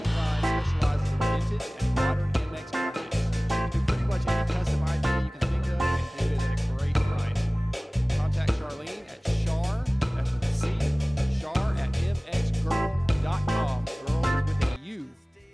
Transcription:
0.04 fingered electric bass A1, crash
0.26 closed hi-hat
0.43 clean electric guitar A3 E4 G4 C5, closed hi-hat
0.66 fingered electric bass F1
0.82 fingered electric bass G1, kick, cross-stick, closed hi-hat
1.05 closed hi-hat
1.20 fingered electric bass A1, clean electric guitar A3 E4 G4 C5, closed hi-hat
1.41 closed hi-hat
1.60 closed hi-hat
1.80 fingered electric bass B1, closed hi-hat
1.96 fingered electric bass G1, clean electric guitar C4 F4 A4 C5, closed hi-hat
2.34 kick, cross-stick, closed hi-hat
2.57 closed hi-hat
2.73 clean electric guitar C4 F4 A4 C5, closed hi-hat
2.94 cross-stick, closed hi-hat
3.11 fingered electric bass A1, closed hi-hat
3.33 closed hi-hat
3.50 clean electric guitar A3 E4 G4 C5, closed hi-hat
3.72 fingered electric bass C2, closed hi-hat
3.88 fingered electric bass B1, kick, cross-stick, closed hi-hat
4.11 closed hi-hat
4.27 fingered electric bass A1, clean electric guitar A3 E4 G4 C5, closed hi-hat
4.47 cross-stick, closed hi-hat
4.67 fingered electric bass D2, closed hi-hat
4.87 closed hi-hat
5.03 fingered electric bass C2, clean electric guitar C4 F4 A4 C5, closed hi-hat
5.41 fingered electric bass C2, kick, cross-stick, closed hi-hat
5.63 closed hi-hat
5.80 fingered electric bass E1, clean electric guitar C4 F4 A4 C5, open hi-hat
6.18 fingered electric bass A1, closed hi-hat
6.39 closed hi-hat
6.57 closed hi-hat
6.79 fingered electric bass F1, closed hi-hat
6.95 fingered electric bass G1, kick, cross-stick, closed hi-hat
7.18 closed hi-hat
7.35 fingered electric bass A1, closed hi-hat
7.73 closed hi-hat
7.93 fingered electric bass B1, closed hi-hat
8.10 fingered electric bass G1, closed hi-hat
8.33 closed hi-hat
8.48 kick, cross-stick, closed hi-hat
8.70 closed hi-hat
8.87 closed hi-hat
9.08 closed hi-hat
9.25 fingered electric bass A1, closed hi-hat
9.46 closed hi-hat
9.64 closed hi-hat
9.86 fingered electric bass C2, closed hi-hat
10.01 fingered electric bass B1, kick, cross-stick, closed hi-hat
10.25 closed hi-hat
10.42 fingered electric bass A1, closed hi-hat
10.63 cross-stick
10.80 fingered electric bass D2, closed hi-hat
11.00 closed hi-hat
11.17 fingered electric bass C2, closed hi-hat
11.40 closed hi-hat
11.55 fingered electric bass C2, kick, cross-stick, closed hi-hat
11.77 closed hi-hat
11.94 fingered electric bass E1, closed hi-hat
12.15 closed hi-hat
12.32 fingered electric bass A1, closed hi-hat
12.54 closed hi-hat
12.70 clean electric guitar A3 E4 G4 C5, closed hi-hat
12.93 fingered electric bass F1
13.09 fingered electric bass G1, kick, cross-stick, closed hi-hat
13.32 closed hi-hat
13.47 fingered electric bass A1, clean electric guitar A3 E4 G4 C5, closed hi-hat
13.68 closed hi-hat
13.87 closed hi-hat
14.07 fingered electric bass B1, closed hi-hat
14.23 fingered electric bass G1, clean electric guitar C4 F4 A4 C5, closed hi-hat
14.47 closed hi-hat
14.61 kick, cross-stick, closed hi-hat

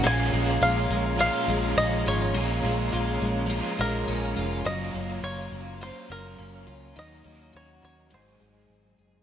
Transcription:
Already playing: twelve-string acoustic guitar A#3 C#4, tonewheel organ A#5
0.03 fingered electric bass A#1, overdriven electric guitar A#2 F3 G#3 C#4, twelve-string acoustic guitar A#2, tonewheel organ G#4 C#5 F5
0.07 overdriven electric guitar F4, five-string banjo G#5
0.31 fingered electric bass A#1, twelve-string acoustic guitar G#3, overdriven electric guitar C#4 F4
0.36 overdriven electric guitar G#3
0.61 fingered electric bass A#1, twelve-string acoustic guitar F4, five-string banjo F5
0.90 fingered electric bass A#1, twelve-string acoustic guitar G#3
1.16 overdriven electric guitar F3, twelve-string acoustic guitar F4
1.20 overdriven electric guitar G#3, five-string banjo F5
1.25 overdriven electric guitar C#4 F4
1.48 fingered electric bass A#1, twelve-string acoustic guitar G#3
1.77 fingered electric bass A#1, twelve-string acoustic guitar C#4, five-string banjo D#5
2.06 fingered electric bass G#1, twelve-string acoustic guitar F4, five-string banjo C#5
2.34 fingered electric bass A#1, twelve-string acoustic guitar A#2, overdriven electric guitar A#2 F3 G#3 C#4
2.38 overdriven electric guitar F4
2.63 fingered electric bass A#1, twelve-string acoustic guitar G#3, overdriven electric guitar C#4 F4
2.68 overdriven electric guitar G#3
2.93 fingered electric bass A#1, twelve-string acoustic guitar F4
3.21 fingered electric bass A#1, twelve-string acoustic guitar G#3
3.46 overdriven electric guitar F3, twelve-string acoustic guitar F4
3.51 overdriven electric guitar G#3 C#4
3.59 overdriven electric guitar F4
3.79 fingered electric bass A#1, twelve-string acoustic guitar G#3, five-string banjo A#4
4.07 fingered electric bass A#1, twelve-string acoustic guitar C#4
4.36 fingered electric bass F1, twelve-string acoustic guitar F4
4.65 fingered electric bass F#1, overdriven electric guitar F#3 A#3 C#4, twelve-string acoustic guitar F#3, tonewheel organ F#3 A#5, five-string banjo D#5
4.69 overdriven electric guitar F4
4.93 fingered electric bass F#1, twelve-string acoustic guitar A#3, overdriven electric guitar C#4 F4
4.98 overdriven electric guitar A#3
5.23 fingered electric bass F#1, twelve-string acoustic guitar F4, five-string banjo C#5
5.52 fingered electric bass F#1, twelve-string acoustic guitar A#3
5.77 overdriven electric guitar F#3
5.81 overdriven electric guitar A#3, twelve-string acoustic guitar F4, five-string banjo C5
5.86 overdriven electric guitar C#4 F4
6.10 fingered electric bass F#1, twelve-string acoustic guitar A#3, five-string banjo A#4
6.38 fingered electric bass F#1, twelve-string acoustic guitar C#4
6.67 fingered electric bass C#2, twelve-string acoustic guitar F4
6.95 fingered electric bass D#2, overdriven electric guitar D#3 A#3 C#4, twelve-string acoustic guitar D#3, tonewheel organ D#5, five-string banjo D#5
7.00 overdriven electric guitar F#4
7.24 fingered electric bass D#2, twelve-string acoustic guitar A#3, overdriven electric guitar C#4 F#4
7.30 overdriven electric guitar A#3
7.53 fingered electric bass D#2, twelve-string acoustic guitar F#4, five-string banjo C#5
7.82 fingered electric bass D#2, twelve-string acoustic guitar A#3, five-string banjo C#5
8.09 fingered electric bass G#1, twelve-string acoustic guitar G#2, overdriven electric guitar F#3, tonewheel organ C5 G#5
8.13 overdriven electric guitar G#3 C4, five-string banjo C5
8.21 overdriven electric guitar G#4
8.40 fingered electric bass G#1, twelve-string acoustic guitar G#3
8.70 fingered electric bass G#1, twelve-string acoustic guitar C4
8.98 fingered electric bass F#1, twelve-string acoustic guitar G#4

